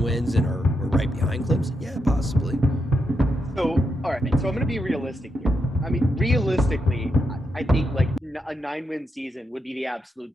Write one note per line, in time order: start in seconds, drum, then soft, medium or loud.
0.00 taiko mid medium
0.08 taiko low-mid medium
0.08 taiko mid medium
0.27 taiko high soft
0.36 taiko low-mid medium
0.36 taiko mid medium
0.36 taiko high medium
0.65 taiko low-mid medium
0.65 taiko mid medium
0.84 taiko high soft
0.93 taiko medium
0.93 taiko low-mid medium
0.93 taiko mid medium
0.93 taiko high medium
1.22 taiko low-mid medium
1.22 taiko mid medium
1.40 taiko high soft
1.50 taiko low-mid medium
1.50 taiko mid medium
1.50 taiko high medium
1.96 taiko high soft
2.07 taiko medium
2.07 taiko low-mid medium
2.07 taiko mid medium
2.07 taiko high medium
2.24 taiko low-mid medium
2.24 taiko mid medium
2.35 taiko low-mid medium
2.35 taiko mid medium
2.35 taiko high soft
2.53 taiko high medium
2.63 taiko low-mid medium
2.63 taiko mid medium
2.63 taiko high medium
2.92 taiko low-mid medium
2.92 taiko mid medium
3.09 taiko high medium
3.19 taiko medium
3.19 taiko low-mid medium
3.19 taiko mid medium
3.19 taiko high medium
3.64 taiko high medium
3.76 taiko low-mid medium
3.76 taiko mid medium
3.76 taiko high medium
4.22 taiko low-mid medium
4.22 taiko mid medium
4.22 taiko high soft
4.33 taiko medium
4.33 taiko low-mid medium
4.33 taiko mid medium
4.33 taiko high medium
4.62 taiko low-mid medium
4.62 taiko mid medium
4.62 taiko high soft
4.89 taiko high medium
5.35 taiko high soft
5.46 taiko medium
5.46 taiko low-mid medium
5.46 taiko mid medium
5.46 taiko high medium
5.64 taiko low-mid medium
5.64 taiko mid medium
5.75 taiko low-mid medium
5.75 taiko mid medium
5.90 taiko low-mid medium
5.90 taiko mid medium
5.90 taiko high soft
6.01 taiko low-mid medium
6.01 taiko mid medium
6.01 taiko high medium
6.20 taiko low-mid medium
6.20 taiko mid medium
6.30 taiko low-mid medium
6.30 taiko mid medium
6.47 taiko high soft
6.58 taiko medium
6.58 taiko low-mid medium
6.58 taiko mid medium
6.58 taiko high medium
6.86 taiko low-mid medium
6.86 taiko mid medium
6.86 taiko high soft
7.04 taiko high soft
7.14 taiko low-mid medium
7.14 taiko mid medium
7.14 taiko high medium
7.61 taiko high soft
7.70 taiko loud
7.70 taiko low-mid medium
7.70 taiko mid medium
7.70 taiko high medium
7.99 taiko low-mid medium
7.99 taiko mid medium